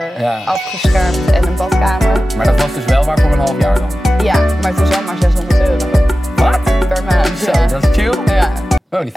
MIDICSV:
0, 0, Header, 1, 7, 480
1, 0, Start_track
1, 0, Key_signature, 2, "minor"
1, 0, Tempo, 582524
1, 698, Time_signature, 4, 2, 24, 8
1, 7231, End_track
2, 0, Start_track
2, 0, Title_t, "Synth pluck"
2, 0, Program_c, 0, 84
2, 456, Note_on_c, 0, 78, 82
2, 536, Note_off_c, 0, 78, 0
2, 695, Note_on_c, 0, 74, 97
2, 775, Note_off_c, 0, 74, 0
2, 1056, Note_on_c, 0, 74, 76
2, 1136, Note_off_c, 0, 74, 0
2, 1417, Note_on_c, 0, 78, 80
2, 1497, Note_off_c, 0, 78, 0
2, 1655, Note_on_c, 0, 76, 89
2, 1736, Note_off_c, 0, 76, 0
2, 2016, Note_on_c, 0, 74, 81
2, 2096, Note_off_c, 0, 74, 0
2, 2375, Note_on_c, 0, 76, 87
2, 2455, Note_off_c, 0, 76, 0
2, 2614, Note_on_c, 0, 74, 96
2, 2695, Note_off_c, 0, 74, 0
2, 2976, Note_on_c, 0, 74, 77
2, 3056, Note_off_c, 0, 74, 0
2, 3336, Note_on_c, 0, 78, 83
2, 3416, Note_off_c, 0, 78, 0
2, 3578, Note_on_c, 0, 74, 104
2, 3916, Note_off_c, 0, 74, 0
2, 4536, Note_on_c, 0, 74, 98
2, 4616, Note_off_c, 0, 74, 0
2, 4899, Note_on_c, 0, 74, 77
2, 4978, Note_off_c, 0, 74, 0
2, 5257, Note_on_c, 0, 78, 79
2, 5337, Note_off_c, 0, 78, 0
2, 5498, Note_on_c, 0, 76, 91
2, 5578, Note_off_c, 0, 76, 0
2, 5855, Note_on_c, 0, 74, 81
2, 5936, Note_off_c, 0, 74, 0
2, 6216, Note_on_c, 0, 76, 89
2, 6296, Note_off_c, 0, 76, 0
2, 6454, Note_on_c, 0, 74, 95
2, 6535, Note_off_c, 0, 74, 0
2, 6818, Note_on_c, 0, 74, 76
2, 6898, Note_off_c, 0, 74, 0
2, 7178, Note_on_c, 0, 78, 82
2, 7231, Note_off_c, 0, 78, 0
2, 7231, End_track
3, 0, Start_track
3, 0, Title_t, "Grand piano"
3, 0, Program_c, 1, 0
3, 694, Note_on_c, 1, 50, 93
3, 696, Note_on_c, 1, 54, 89
3, 698, Note_on_c, 1, 59, 84
3, 700, Note_on_c, 1, 66, 106
3, 1027, Note_off_c, 1, 50, 0
3, 1028, Note_off_c, 1, 54, 0
3, 1029, Note_off_c, 1, 59, 0
3, 1030, Note_off_c, 1, 66, 0
3, 1053, Note_on_c, 1, 50, 78
3, 1054, Note_on_c, 1, 54, 75
3, 1056, Note_on_c, 1, 59, 75
3, 1058, Note_on_c, 1, 66, 90
3, 1158, Note_off_c, 1, 50, 0
3, 1159, Note_off_c, 1, 54, 0
3, 1159, Note_off_c, 1, 59, 0
3, 1161, Note_off_c, 1, 66, 0
3, 1414, Note_on_c, 1, 50, 78
3, 1416, Note_on_c, 1, 54, 76
3, 1417, Note_on_c, 1, 59, 73
3, 1418, Note_on_c, 1, 66, 86
3, 1518, Note_off_c, 1, 50, 0
3, 1519, Note_off_c, 1, 54, 0
3, 1520, Note_off_c, 1, 59, 0
3, 1521, Note_off_c, 1, 66, 0
3, 1652, Note_on_c, 1, 54, 96
3, 1654, Note_on_c, 1, 57, 86
3, 1655, Note_on_c, 1, 61, 85
3, 1657, Note_on_c, 1, 69, 104
3, 1758, Note_off_c, 1, 54, 0
3, 1758, Note_off_c, 1, 57, 0
3, 1759, Note_off_c, 1, 61, 0
3, 1760, Note_off_c, 1, 69, 0
3, 2013, Note_on_c, 1, 54, 77
3, 2014, Note_on_c, 1, 57, 70
3, 2016, Note_on_c, 1, 61, 71
3, 2018, Note_on_c, 1, 69, 83
3, 2118, Note_off_c, 1, 54, 0
3, 2118, Note_off_c, 1, 57, 0
3, 2120, Note_off_c, 1, 61, 0
3, 2120, Note_off_c, 1, 69, 0
3, 2614, Note_on_c, 1, 54, 99
3, 2615, Note_on_c, 1, 59, 87
3, 2618, Note_on_c, 1, 62, 91
3, 2619, Note_on_c, 1, 71, 108
3, 2947, Note_off_c, 1, 54, 0
3, 2947, Note_off_c, 1, 59, 0
3, 2949, Note_off_c, 1, 62, 0
3, 2950, Note_off_c, 1, 71, 0
3, 2975, Note_on_c, 1, 54, 82
3, 2978, Note_on_c, 1, 59, 73
3, 2979, Note_on_c, 1, 62, 73
3, 2981, Note_on_c, 1, 71, 89
3, 3079, Note_off_c, 1, 54, 0
3, 3080, Note_off_c, 1, 59, 0
3, 3081, Note_off_c, 1, 62, 0
3, 3082, Note_off_c, 1, 71, 0
3, 3336, Note_on_c, 1, 54, 79
3, 3338, Note_on_c, 1, 59, 74
3, 3340, Note_on_c, 1, 62, 73
3, 3342, Note_on_c, 1, 71, 86
3, 3440, Note_off_c, 1, 54, 0
3, 3440, Note_off_c, 1, 59, 0
3, 3441, Note_off_c, 1, 62, 0
3, 3443, Note_off_c, 1, 71, 0
3, 3576, Note_on_c, 1, 57, 101
3, 3578, Note_on_c, 1, 62, 87
3, 3578, Note_on_c, 1, 66, 87
3, 3580, Note_on_c, 1, 74, 109
3, 3679, Note_off_c, 1, 57, 0
3, 3680, Note_off_c, 1, 62, 0
3, 3681, Note_off_c, 1, 66, 0
3, 3681, Note_off_c, 1, 74, 0
3, 3934, Note_on_c, 1, 57, 78
3, 3937, Note_on_c, 1, 62, 70
3, 3937, Note_on_c, 1, 66, 75
3, 3940, Note_on_c, 1, 74, 88
3, 4039, Note_off_c, 1, 57, 0
3, 4040, Note_off_c, 1, 62, 0
3, 4040, Note_off_c, 1, 66, 0
3, 4041, Note_off_c, 1, 74, 0
3, 4534, Note_on_c, 1, 59, 92
3, 4535, Note_on_c, 1, 62, 86
3, 4537, Note_on_c, 1, 66, 87
3, 4539, Note_on_c, 1, 74, 101
3, 4867, Note_off_c, 1, 59, 0
3, 4867, Note_off_c, 1, 62, 0
3, 4869, Note_off_c, 1, 66, 0
3, 4870, Note_off_c, 1, 74, 0
3, 4893, Note_on_c, 1, 59, 81
3, 4895, Note_on_c, 1, 62, 77
3, 4898, Note_on_c, 1, 66, 72
3, 4899, Note_on_c, 1, 74, 92
3, 4998, Note_off_c, 1, 59, 0
3, 4999, Note_off_c, 1, 62, 0
3, 5000, Note_off_c, 1, 66, 0
3, 5001, Note_off_c, 1, 74, 0
3, 5251, Note_on_c, 1, 59, 81
3, 5253, Note_on_c, 1, 62, 73
3, 5254, Note_on_c, 1, 66, 75
3, 5256, Note_on_c, 1, 74, 91
3, 5357, Note_off_c, 1, 59, 0
3, 5358, Note_off_c, 1, 62, 0
3, 5359, Note_off_c, 1, 66, 0
3, 5359, Note_off_c, 1, 74, 0
3, 5490, Note_on_c, 1, 57, 97
3, 5492, Note_on_c, 1, 61, 88
3, 5494, Note_on_c, 1, 66, 90
3, 5495, Note_on_c, 1, 73, 106
3, 5597, Note_off_c, 1, 57, 0
3, 5598, Note_off_c, 1, 61, 0
3, 5598, Note_off_c, 1, 66, 0
3, 5599, Note_off_c, 1, 73, 0
3, 5853, Note_on_c, 1, 57, 83
3, 5856, Note_on_c, 1, 61, 73
3, 5856, Note_on_c, 1, 66, 73
3, 5858, Note_on_c, 1, 73, 86
3, 5958, Note_off_c, 1, 57, 0
3, 5959, Note_off_c, 1, 61, 0
3, 5960, Note_off_c, 1, 66, 0
3, 5960, Note_off_c, 1, 73, 0
3, 6452, Note_on_c, 1, 59, 95
3, 6454, Note_on_c, 1, 62, 90
3, 6456, Note_on_c, 1, 66, 88
3, 6457, Note_on_c, 1, 74, 105
3, 6786, Note_off_c, 1, 59, 0
3, 6787, Note_off_c, 1, 62, 0
3, 6788, Note_off_c, 1, 66, 0
3, 6789, Note_off_c, 1, 74, 0
3, 6814, Note_on_c, 1, 59, 82
3, 6816, Note_on_c, 1, 62, 73
3, 6818, Note_on_c, 1, 66, 76
3, 6820, Note_on_c, 1, 74, 91
3, 6919, Note_off_c, 1, 59, 0
3, 6920, Note_off_c, 1, 62, 0
3, 6920, Note_off_c, 1, 66, 0
3, 6921, Note_off_c, 1, 74, 0
3, 7176, Note_on_c, 1, 59, 77
3, 7177, Note_on_c, 1, 62, 72
3, 7179, Note_on_c, 1, 66, 72
3, 7181, Note_on_c, 1, 74, 88
3, 7231, Note_off_c, 1, 59, 0
3, 7231, Note_off_c, 1, 62, 0
3, 7231, Note_off_c, 1, 66, 0
3, 7231, Note_off_c, 1, 74, 0
3, 7231, End_track
4, 0, Start_track
4, 0, Title_t, "Analog synth pad"
4, 0, Program_c, 2, 89
4, 697, Note_on_c, 2, 59, 80
4, 698, Note_on_c, 2, 62, 69
4, 699, Note_on_c, 2, 66, 82
4, 1647, Note_off_c, 2, 66, 0
4, 1648, Note_off_c, 2, 59, 0
4, 1648, Note_off_c, 2, 62, 0
4, 1656, Note_on_c, 2, 57, 81
4, 1657, Note_on_c, 2, 61, 73
4, 1657, Note_on_c, 2, 66, 90
4, 2607, Note_off_c, 2, 57, 0
4, 2607, Note_off_c, 2, 66, 0
4, 2608, Note_off_c, 2, 61, 0
4, 2615, Note_on_c, 2, 59, 67
4, 2615, Note_on_c, 2, 62, 86
4, 2617, Note_on_c, 2, 54, 81
4, 3567, Note_off_c, 2, 59, 0
4, 3576, Note_on_c, 2, 57, 75
4, 4527, Note_off_c, 2, 57, 0
4, 4536, Note_on_c, 2, 59, 70
4, 5468, Note_off_c, 2, 54, 0
4, 5468, Note_off_c, 2, 62, 0
4, 5487, Note_off_c, 2, 59, 0
4, 5499, Note_on_c, 2, 57, 71
4, 5499, Note_on_c, 2, 61, 87
4, 5500, Note_on_c, 2, 54, 81
4, 6449, Note_off_c, 2, 57, 0
4, 6449, Note_off_c, 2, 61, 0
4, 6460, Note_on_c, 2, 62, 89
4, 6461, Note_on_c, 2, 59, 73
4, 7231, Note_off_c, 2, 54, 0
4, 7231, Note_off_c, 2, 59, 0
4, 7231, Note_off_c, 2, 62, 0
4, 7231, End_track
5, 0, Start_track
5, 0, Title_t, "808-style bass"
5, 0, Program_c, 3, 38
5, 698, Note_on_c, 3, 35, 113
5, 995, Note_off_c, 3, 35, 0
5, 1055, Note_on_c, 3, 35, 104
5, 1353, Note_off_c, 3, 35, 0
5, 1418, Note_on_c, 3, 35, 92
5, 1616, Note_off_c, 3, 35, 0
5, 1657, Note_on_c, 3, 30, 107
5, 2054, Note_off_c, 3, 30, 0
5, 2618, Note_on_c, 3, 35, 108
5, 2816, Note_off_c, 3, 35, 0
5, 2975, Note_on_c, 3, 33, 94
5, 3274, Note_off_c, 3, 33, 0
5, 3337, Note_on_c, 3, 35, 97
5, 3536, Note_off_c, 3, 35, 0
5, 3577, Note_on_c, 3, 38, 109
5, 3875, Note_off_c, 3, 38, 0
5, 3937, Note_on_c, 3, 38, 94
5, 4036, Note_off_c, 3, 38, 0
5, 4538, Note_on_c, 3, 35, 115
5, 4835, Note_off_c, 3, 35, 0
5, 4896, Note_on_c, 3, 35, 107
5, 5194, Note_off_c, 3, 35, 0
5, 5257, Note_on_c, 3, 35, 93
5, 5456, Note_off_c, 3, 35, 0
5, 5498, Note_on_c, 3, 30, 111
5, 5894, Note_off_c, 3, 30, 0
5, 6457, Note_on_c, 3, 35, 108
5, 6655, Note_off_c, 3, 35, 0
5, 6815, Note_on_c, 3, 33, 95
5, 7114, Note_off_c, 3, 33, 0
5, 7179, Note_on_c, 3, 35, 100
5, 7231, Note_off_c, 3, 35, 0
5, 7231, End_track
6, 0, Start_track
6, 0, Title_t, "Reverse cymbal"
6, 0, Program_c, 4, 119
6, 0, Note_on_c, 4, 60, 83
6, 697, Note_off_c, 4, 60, 0
6, 7231, End_track
7, 0, Start_track
7, 0, Title_t, "Drums"
7, 697, Note_on_c, 9, 36, 105
7, 697, Note_on_c, 9, 49, 102
7, 697, Note_on_c, 9, 82, 83
7, 779, Note_off_c, 9, 49, 0
7, 779, Note_off_c, 9, 82, 0
7, 780, Note_off_c, 9, 36, 0
7, 819, Note_on_c, 9, 82, 44
7, 902, Note_off_c, 9, 82, 0
7, 940, Note_on_c, 9, 42, 71
7, 940, Note_on_c, 9, 82, 50
7, 1023, Note_off_c, 9, 42, 0
7, 1023, Note_off_c, 9, 82, 0
7, 1055, Note_on_c, 9, 36, 100
7, 1059, Note_on_c, 9, 82, 78
7, 1138, Note_off_c, 9, 36, 0
7, 1141, Note_off_c, 9, 82, 0
7, 1178, Note_on_c, 9, 82, 70
7, 1181, Note_on_c, 9, 37, 96
7, 1261, Note_off_c, 9, 82, 0
7, 1263, Note_off_c, 9, 37, 0
7, 1298, Note_on_c, 9, 82, 62
7, 1380, Note_off_c, 9, 82, 0
7, 1416, Note_on_c, 9, 37, 103
7, 1418, Note_on_c, 9, 42, 73
7, 1418, Note_on_c, 9, 82, 53
7, 1499, Note_off_c, 9, 37, 0
7, 1500, Note_off_c, 9, 42, 0
7, 1500, Note_off_c, 9, 82, 0
7, 1540, Note_on_c, 9, 82, 73
7, 1622, Note_off_c, 9, 82, 0
7, 1660, Note_on_c, 9, 82, 74
7, 1743, Note_off_c, 9, 82, 0
7, 1778, Note_on_c, 9, 37, 103
7, 1778, Note_on_c, 9, 82, 48
7, 1860, Note_off_c, 9, 37, 0
7, 1861, Note_off_c, 9, 82, 0
7, 1898, Note_on_c, 9, 42, 76
7, 1898, Note_on_c, 9, 82, 55
7, 1980, Note_off_c, 9, 42, 0
7, 1980, Note_off_c, 9, 82, 0
7, 2018, Note_on_c, 9, 36, 96
7, 2018, Note_on_c, 9, 82, 69
7, 2100, Note_off_c, 9, 36, 0
7, 2100, Note_off_c, 9, 82, 0
7, 2137, Note_on_c, 9, 37, 102
7, 2137, Note_on_c, 9, 39, 99
7, 2138, Note_on_c, 9, 82, 91
7, 2219, Note_off_c, 9, 37, 0
7, 2219, Note_off_c, 9, 39, 0
7, 2220, Note_off_c, 9, 82, 0
7, 2259, Note_on_c, 9, 82, 56
7, 2342, Note_off_c, 9, 82, 0
7, 2377, Note_on_c, 9, 42, 69
7, 2377, Note_on_c, 9, 82, 47
7, 2380, Note_on_c, 9, 36, 105
7, 2459, Note_off_c, 9, 42, 0
7, 2459, Note_off_c, 9, 82, 0
7, 2462, Note_off_c, 9, 36, 0
7, 2496, Note_on_c, 9, 82, 86
7, 2578, Note_off_c, 9, 82, 0
7, 2617, Note_on_c, 9, 82, 80
7, 2618, Note_on_c, 9, 36, 113
7, 2700, Note_off_c, 9, 36, 0
7, 2700, Note_off_c, 9, 82, 0
7, 2739, Note_on_c, 9, 82, 46
7, 2821, Note_off_c, 9, 82, 0
7, 2860, Note_on_c, 9, 42, 69
7, 2860, Note_on_c, 9, 82, 49
7, 2942, Note_off_c, 9, 42, 0
7, 2942, Note_off_c, 9, 82, 0
7, 2975, Note_on_c, 9, 36, 99
7, 2978, Note_on_c, 9, 82, 75
7, 3058, Note_off_c, 9, 36, 0
7, 3060, Note_off_c, 9, 82, 0
7, 3099, Note_on_c, 9, 82, 70
7, 3101, Note_on_c, 9, 37, 91
7, 3181, Note_off_c, 9, 82, 0
7, 3183, Note_off_c, 9, 37, 0
7, 3217, Note_on_c, 9, 82, 61
7, 3299, Note_off_c, 9, 82, 0
7, 3338, Note_on_c, 9, 42, 75
7, 3338, Note_on_c, 9, 82, 53
7, 3421, Note_off_c, 9, 42, 0
7, 3421, Note_off_c, 9, 82, 0
7, 3459, Note_on_c, 9, 82, 75
7, 3460, Note_on_c, 9, 37, 89
7, 3541, Note_off_c, 9, 82, 0
7, 3542, Note_off_c, 9, 37, 0
7, 3581, Note_on_c, 9, 82, 77
7, 3663, Note_off_c, 9, 82, 0
7, 3699, Note_on_c, 9, 82, 50
7, 3781, Note_off_c, 9, 82, 0
7, 3816, Note_on_c, 9, 42, 74
7, 3816, Note_on_c, 9, 82, 53
7, 3898, Note_off_c, 9, 42, 0
7, 3898, Note_off_c, 9, 82, 0
7, 3936, Note_on_c, 9, 82, 70
7, 4018, Note_off_c, 9, 82, 0
7, 4057, Note_on_c, 9, 39, 100
7, 4058, Note_on_c, 9, 82, 92
7, 4139, Note_off_c, 9, 39, 0
7, 4140, Note_off_c, 9, 82, 0
7, 4179, Note_on_c, 9, 82, 57
7, 4262, Note_off_c, 9, 82, 0
7, 4298, Note_on_c, 9, 42, 67
7, 4298, Note_on_c, 9, 82, 49
7, 4300, Note_on_c, 9, 36, 103
7, 4381, Note_off_c, 9, 42, 0
7, 4381, Note_off_c, 9, 82, 0
7, 4382, Note_off_c, 9, 36, 0
7, 4417, Note_on_c, 9, 82, 83
7, 4500, Note_off_c, 9, 82, 0
7, 4538, Note_on_c, 9, 36, 108
7, 4539, Note_on_c, 9, 82, 83
7, 4620, Note_off_c, 9, 36, 0
7, 4621, Note_off_c, 9, 82, 0
7, 4660, Note_on_c, 9, 82, 45
7, 4742, Note_off_c, 9, 82, 0
7, 4781, Note_on_c, 9, 42, 66
7, 4781, Note_on_c, 9, 82, 49
7, 4863, Note_off_c, 9, 42, 0
7, 4863, Note_off_c, 9, 82, 0
7, 4896, Note_on_c, 9, 36, 98
7, 4900, Note_on_c, 9, 82, 75
7, 4978, Note_off_c, 9, 36, 0
7, 4983, Note_off_c, 9, 82, 0
7, 5020, Note_on_c, 9, 82, 68
7, 5023, Note_on_c, 9, 37, 95
7, 5103, Note_off_c, 9, 82, 0
7, 5105, Note_off_c, 9, 37, 0
7, 5139, Note_on_c, 9, 82, 59
7, 5222, Note_off_c, 9, 82, 0
7, 5259, Note_on_c, 9, 37, 99
7, 5260, Note_on_c, 9, 42, 72
7, 5260, Note_on_c, 9, 82, 52
7, 5341, Note_off_c, 9, 37, 0
7, 5343, Note_off_c, 9, 42, 0
7, 5343, Note_off_c, 9, 82, 0
7, 5381, Note_on_c, 9, 82, 76
7, 5463, Note_off_c, 9, 82, 0
7, 5500, Note_on_c, 9, 82, 74
7, 5583, Note_off_c, 9, 82, 0
7, 5618, Note_on_c, 9, 37, 101
7, 5619, Note_on_c, 9, 82, 51
7, 5700, Note_off_c, 9, 37, 0
7, 5701, Note_off_c, 9, 82, 0
7, 5736, Note_on_c, 9, 42, 74
7, 5736, Note_on_c, 9, 82, 54
7, 5818, Note_off_c, 9, 42, 0
7, 5818, Note_off_c, 9, 82, 0
7, 5854, Note_on_c, 9, 82, 69
7, 5856, Note_on_c, 9, 36, 91
7, 5937, Note_off_c, 9, 82, 0
7, 5939, Note_off_c, 9, 36, 0
7, 5974, Note_on_c, 9, 37, 102
7, 5974, Note_on_c, 9, 39, 100
7, 5975, Note_on_c, 9, 82, 86
7, 6056, Note_off_c, 9, 37, 0
7, 6056, Note_off_c, 9, 39, 0
7, 6057, Note_off_c, 9, 82, 0
7, 6096, Note_on_c, 9, 82, 57
7, 6179, Note_off_c, 9, 82, 0
7, 6215, Note_on_c, 9, 42, 65
7, 6215, Note_on_c, 9, 82, 46
7, 6219, Note_on_c, 9, 36, 98
7, 6298, Note_off_c, 9, 42, 0
7, 6298, Note_off_c, 9, 82, 0
7, 6301, Note_off_c, 9, 36, 0
7, 6335, Note_on_c, 9, 82, 80
7, 6417, Note_off_c, 9, 82, 0
7, 6455, Note_on_c, 9, 82, 79
7, 6457, Note_on_c, 9, 36, 105
7, 6538, Note_off_c, 9, 82, 0
7, 6539, Note_off_c, 9, 36, 0
7, 6578, Note_on_c, 9, 82, 46
7, 6660, Note_off_c, 9, 82, 0
7, 6699, Note_on_c, 9, 37, 105
7, 6699, Note_on_c, 9, 42, 68
7, 6699, Note_on_c, 9, 82, 51
7, 6782, Note_off_c, 9, 37, 0
7, 6782, Note_off_c, 9, 42, 0
7, 6782, Note_off_c, 9, 82, 0
7, 6815, Note_on_c, 9, 36, 98
7, 6818, Note_on_c, 9, 82, 77
7, 6898, Note_off_c, 9, 36, 0
7, 6901, Note_off_c, 9, 82, 0
7, 6938, Note_on_c, 9, 82, 69
7, 6940, Note_on_c, 9, 37, 97
7, 7020, Note_off_c, 9, 82, 0
7, 7023, Note_off_c, 9, 37, 0
7, 7057, Note_on_c, 9, 82, 58
7, 7140, Note_off_c, 9, 82, 0
7, 7180, Note_on_c, 9, 42, 74
7, 7180, Note_on_c, 9, 82, 54
7, 7231, Note_off_c, 9, 42, 0
7, 7231, Note_off_c, 9, 82, 0
7, 7231, End_track
0, 0, End_of_file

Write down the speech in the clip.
Ja. afgeschermd en een badkamer. Maar dat was dus wel waar voor een half jaar dan? Ja, maar het was wel maar 600 euro Wat? per maand. Zo, ja. dat is chill. Ja, Holy fuck.